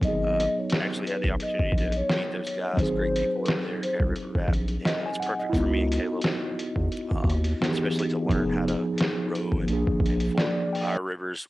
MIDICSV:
0, 0, Header, 1, 5, 480
1, 0, Start_track
1, 0, Key_signature, 5, "minor"
1, 0, Tempo, 689655
1, 13, Time_signature, 4, 2, 24, 8
1, 7639, End_track
2, 0, Start_track
2, 0, Title_t, "Vibraphone"
2, 0, Program_c, 0, 11
2, 30, Note_on_c, 0, 75, 98
2, 375, Note_off_c, 0, 75, 0
2, 408, Note_on_c, 0, 73, 70
2, 493, Note_off_c, 0, 73, 0
2, 748, Note_on_c, 0, 71, 72
2, 863, Note_off_c, 0, 71, 0
2, 994, Note_on_c, 0, 75, 74
2, 1337, Note_off_c, 0, 75, 0
2, 1368, Note_on_c, 0, 73, 72
2, 1915, Note_off_c, 0, 73, 0
2, 1949, Note_on_c, 0, 72, 83
2, 2295, Note_off_c, 0, 72, 0
2, 2327, Note_on_c, 0, 71, 68
2, 2413, Note_off_c, 0, 71, 0
2, 2667, Note_on_c, 0, 72, 81
2, 2783, Note_off_c, 0, 72, 0
2, 7639, End_track
3, 0, Start_track
3, 0, Title_t, "Tine electric piano"
3, 0, Program_c, 1, 4
3, 0, Control_c, 1, 64, 127
3, 0, Note_on_c, 1, 54, 64
3, 16, Note_on_c, 1, 59, 52
3, 23, Control_c, 1, 64, 0
3, 37, Note_on_c, 1, 63, 54
3, 57, Note_on_c, 1, 68, 64
3, 139, Control_c, 1, 64, 127
3, 1896, Note_off_c, 1, 54, 0
3, 1903, Note_on_c, 1, 54, 56
3, 1907, Note_off_c, 1, 59, 0
3, 1917, Note_off_c, 1, 63, 0
3, 1925, Note_on_c, 1, 60, 58
3, 1927, Note_off_c, 1, 68, 0
3, 1942, Control_c, 1, 64, 0
3, 1946, Note_on_c, 1, 63, 54
3, 1967, Note_on_c, 1, 68, 74
3, 2070, Control_c, 1, 64, 127
3, 3381, Note_on_c, 1, 75, 66
3, 3506, Note_off_c, 1, 75, 0
3, 3520, Note_on_c, 1, 80, 63
3, 3614, Note_off_c, 1, 80, 0
3, 3618, Note_on_c, 1, 78, 72
3, 3745, Note_off_c, 1, 78, 0
3, 3756, Note_on_c, 1, 75, 63
3, 3810, Note_off_c, 1, 54, 0
3, 3821, Note_off_c, 1, 60, 0
3, 3826, Note_on_c, 1, 64, 85
3, 3832, Note_off_c, 1, 63, 0
3, 3843, Note_off_c, 1, 68, 0
3, 3849, Note_on_c, 1, 59, 71
3, 3863, Control_c, 1, 64, 0
3, 3870, Note_on_c, 1, 63, 72
3, 3890, Note_on_c, 1, 65, 72
3, 3923, Note_off_c, 1, 65, 0
3, 3934, Note_on_c, 1, 66, 80
3, 3972, Control_c, 1, 64, 127
3, 3981, Note_off_c, 1, 75, 0
3, 5252, Note_off_c, 1, 64, 0
3, 5263, Note_off_c, 1, 59, 0
3, 5274, Note_off_c, 1, 63, 0
3, 5294, Note_on_c, 1, 52, 57
3, 5305, Note_on_c, 1, 59, 57
3, 5306, Note_off_c, 1, 66, 0
3, 5317, Note_on_c, 1, 63, 55
3, 5327, Note_on_c, 1, 67, 55
3, 5361, Note_off_c, 1, 67, 0
3, 5372, Note_on_c, 1, 68, 63
3, 5748, Note_on_c, 1, 53, 75
3, 5760, Note_off_c, 1, 59, 0
3, 5768, Note_on_c, 1, 59, 65
3, 5774, Note_off_c, 1, 52, 0
3, 5781, Control_c, 1, 64, 0
3, 5782, Note_off_c, 1, 63, 0
3, 5791, Note_on_c, 1, 63, 71
3, 5804, Note_off_c, 1, 68, 0
3, 5813, Note_on_c, 1, 68, 79
3, 5902, Control_c, 1, 64, 127
3, 6701, Note_off_c, 1, 53, 0
3, 6709, Note_on_c, 1, 53, 73
3, 6712, Note_off_c, 1, 59, 0
3, 6723, Note_off_c, 1, 63, 0
3, 6729, Note_on_c, 1, 58, 61
3, 6734, Note_off_c, 1, 68, 0
3, 6742, Control_c, 1, 64, 0
3, 6751, Note_on_c, 1, 62, 73
3, 6772, Note_on_c, 1, 68, 88
3, 6880, Control_c, 1, 64, 127
3, 7221, Note_on_c, 1, 74, 76
3, 7440, Note_off_c, 1, 74, 0
3, 7465, Note_on_c, 1, 79, 70
3, 7639, Note_off_c, 1, 53, 0
3, 7639, Note_off_c, 1, 58, 0
3, 7639, Note_off_c, 1, 62, 0
3, 7639, Note_off_c, 1, 68, 0
3, 7639, Note_off_c, 1, 79, 0
3, 7639, End_track
4, 0, Start_track
4, 0, Title_t, "Analog synth bass"
4, 0, Program_c, 2, 38
4, 10, Note_on_c, 2, 32, 104
4, 328, Note_off_c, 2, 32, 0
4, 865, Note_on_c, 2, 35, 90
4, 954, Note_off_c, 2, 35, 0
4, 1111, Note_on_c, 2, 34, 48
4, 1152, Note_off_c, 2, 34, 0
4, 1199, Note_on_c, 2, 34, 85
4, 1407, Note_off_c, 2, 34, 0
4, 1932, Note_on_c, 2, 32, 90
4, 2249, Note_off_c, 2, 32, 0
4, 2785, Note_on_c, 2, 36, 82
4, 2875, Note_off_c, 2, 36, 0
4, 3030, Note_on_c, 2, 34, 47
4, 3072, Note_off_c, 2, 34, 0
4, 3120, Note_on_c, 2, 34, 90
4, 3328, Note_off_c, 2, 34, 0
4, 3851, Note_on_c, 2, 37, 103
4, 4168, Note_off_c, 2, 37, 0
4, 4706, Note_on_c, 2, 40, 92
4, 4795, Note_off_c, 2, 40, 0
4, 4951, Note_on_c, 2, 39, 49
4, 4992, Note_off_c, 2, 39, 0
4, 5042, Note_on_c, 2, 39, 81
4, 5249, Note_off_c, 2, 39, 0
4, 5774, Note_on_c, 2, 29, 101
4, 6090, Note_off_c, 2, 29, 0
4, 6626, Note_on_c, 2, 32, 94
4, 6715, Note_off_c, 2, 32, 0
4, 6736, Note_on_c, 2, 34, 115
4, 6849, Note_off_c, 2, 34, 0
4, 6873, Note_on_c, 2, 34, 47
4, 6914, Note_off_c, 2, 34, 0
4, 6961, Note_on_c, 2, 34, 90
4, 7169, Note_off_c, 2, 34, 0
4, 7639, End_track
5, 0, Start_track
5, 0, Title_t, "Drums"
5, 10, Note_on_c, 9, 36, 113
5, 18, Note_on_c, 9, 42, 71
5, 80, Note_off_c, 9, 36, 0
5, 88, Note_off_c, 9, 42, 0
5, 278, Note_on_c, 9, 42, 73
5, 348, Note_off_c, 9, 42, 0
5, 485, Note_on_c, 9, 42, 78
5, 505, Note_on_c, 9, 38, 123
5, 555, Note_off_c, 9, 42, 0
5, 574, Note_off_c, 9, 38, 0
5, 746, Note_on_c, 9, 42, 55
5, 815, Note_off_c, 9, 42, 0
5, 863, Note_on_c, 9, 36, 83
5, 933, Note_off_c, 9, 36, 0
5, 975, Note_on_c, 9, 42, 65
5, 1044, Note_off_c, 9, 42, 0
5, 1109, Note_on_c, 9, 36, 89
5, 1179, Note_off_c, 9, 36, 0
5, 1198, Note_on_c, 9, 36, 97
5, 1237, Note_on_c, 9, 42, 68
5, 1268, Note_off_c, 9, 36, 0
5, 1307, Note_off_c, 9, 42, 0
5, 1338, Note_on_c, 9, 42, 56
5, 1408, Note_off_c, 9, 42, 0
5, 1459, Note_on_c, 9, 38, 106
5, 1473, Note_on_c, 9, 42, 69
5, 1529, Note_off_c, 9, 38, 0
5, 1543, Note_off_c, 9, 42, 0
5, 1718, Note_on_c, 9, 42, 70
5, 1787, Note_off_c, 9, 42, 0
5, 1930, Note_on_c, 9, 36, 114
5, 1939, Note_on_c, 9, 42, 73
5, 1999, Note_off_c, 9, 36, 0
5, 2009, Note_off_c, 9, 42, 0
5, 2198, Note_on_c, 9, 42, 66
5, 2267, Note_off_c, 9, 42, 0
5, 2405, Note_on_c, 9, 42, 72
5, 2424, Note_on_c, 9, 38, 120
5, 2475, Note_off_c, 9, 42, 0
5, 2494, Note_off_c, 9, 38, 0
5, 2666, Note_on_c, 9, 42, 61
5, 2735, Note_off_c, 9, 42, 0
5, 2783, Note_on_c, 9, 36, 89
5, 2852, Note_off_c, 9, 36, 0
5, 2894, Note_on_c, 9, 42, 61
5, 2964, Note_off_c, 9, 42, 0
5, 3029, Note_on_c, 9, 36, 86
5, 3099, Note_off_c, 9, 36, 0
5, 3118, Note_on_c, 9, 36, 98
5, 3156, Note_on_c, 9, 42, 63
5, 3188, Note_off_c, 9, 36, 0
5, 3226, Note_off_c, 9, 42, 0
5, 3258, Note_on_c, 9, 42, 52
5, 3328, Note_off_c, 9, 42, 0
5, 3379, Note_on_c, 9, 38, 102
5, 3393, Note_on_c, 9, 42, 73
5, 3448, Note_off_c, 9, 38, 0
5, 3462, Note_off_c, 9, 42, 0
5, 3637, Note_on_c, 9, 42, 72
5, 3707, Note_off_c, 9, 42, 0
5, 3850, Note_on_c, 9, 36, 103
5, 3860, Note_on_c, 9, 42, 63
5, 3920, Note_off_c, 9, 36, 0
5, 3929, Note_off_c, 9, 42, 0
5, 4119, Note_on_c, 9, 42, 75
5, 4189, Note_off_c, 9, 42, 0
5, 4326, Note_on_c, 9, 42, 83
5, 4345, Note_on_c, 9, 38, 116
5, 4396, Note_off_c, 9, 42, 0
5, 4415, Note_off_c, 9, 38, 0
5, 4588, Note_on_c, 9, 42, 60
5, 4657, Note_off_c, 9, 42, 0
5, 4704, Note_on_c, 9, 36, 86
5, 4774, Note_off_c, 9, 36, 0
5, 4815, Note_on_c, 9, 42, 61
5, 4885, Note_off_c, 9, 42, 0
5, 4950, Note_on_c, 9, 36, 85
5, 5020, Note_off_c, 9, 36, 0
5, 5040, Note_on_c, 9, 36, 98
5, 5078, Note_on_c, 9, 42, 64
5, 5109, Note_off_c, 9, 36, 0
5, 5148, Note_off_c, 9, 42, 0
5, 5180, Note_on_c, 9, 42, 57
5, 5250, Note_off_c, 9, 42, 0
5, 5302, Note_on_c, 9, 38, 107
5, 5316, Note_on_c, 9, 42, 72
5, 5372, Note_off_c, 9, 38, 0
5, 5385, Note_off_c, 9, 42, 0
5, 5559, Note_on_c, 9, 42, 70
5, 5629, Note_off_c, 9, 42, 0
5, 5771, Note_on_c, 9, 36, 109
5, 5781, Note_on_c, 9, 42, 73
5, 5841, Note_off_c, 9, 36, 0
5, 5851, Note_off_c, 9, 42, 0
5, 6041, Note_on_c, 9, 42, 76
5, 6111, Note_off_c, 9, 42, 0
5, 6248, Note_on_c, 9, 42, 80
5, 6267, Note_on_c, 9, 38, 117
5, 6318, Note_off_c, 9, 42, 0
5, 6337, Note_off_c, 9, 38, 0
5, 6508, Note_on_c, 9, 42, 59
5, 6578, Note_off_c, 9, 42, 0
5, 6625, Note_on_c, 9, 36, 83
5, 6694, Note_off_c, 9, 36, 0
5, 6737, Note_on_c, 9, 42, 60
5, 6806, Note_off_c, 9, 42, 0
5, 6871, Note_on_c, 9, 36, 85
5, 6941, Note_off_c, 9, 36, 0
5, 6960, Note_on_c, 9, 36, 105
5, 7000, Note_on_c, 9, 42, 64
5, 7030, Note_off_c, 9, 36, 0
5, 7069, Note_off_c, 9, 42, 0
5, 7100, Note_on_c, 9, 42, 57
5, 7170, Note_off_c, 9, 42, 0
5, 7222, Note_on_c, 9, 38, 106
5, 7236, Note_on_c, 9, 42, 67
5, 7292, Note_off_c, 9, 38, 0
5, 7305, Note_off_c, 9, 42, 0
5, 7481, Note_on_c, 9, 46, 49
5, 7551, Note_off_c, 9, 46, 0
5, 7639, End_track
0, 0, End_of_file